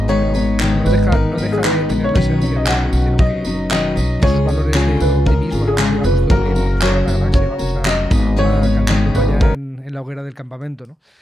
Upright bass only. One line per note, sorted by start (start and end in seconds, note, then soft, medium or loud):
0.00 0.82 G#1 loud
0.86 1.23 G#1 loud
1.38 1.85 G#1 medium
1.89 2.13 A#1 loud
2.16 2.89 B1 loud
2.93 3.30 B1 loud
3.45 3.93 F#1 medium
3.97 4.21 B1 loud
4.23 4.96 C#2 loud
5.01 5.37 C#2 loud
5.52 6.00 G#1 medium
6.04 6.28 F1 loud
6.30 7.04 F#1 loud
7.08 7.44 F#1 medium
7.59 8.07 F1 medium
8.11 9.11 G#1 loud
9.15 9.52 G#1 loud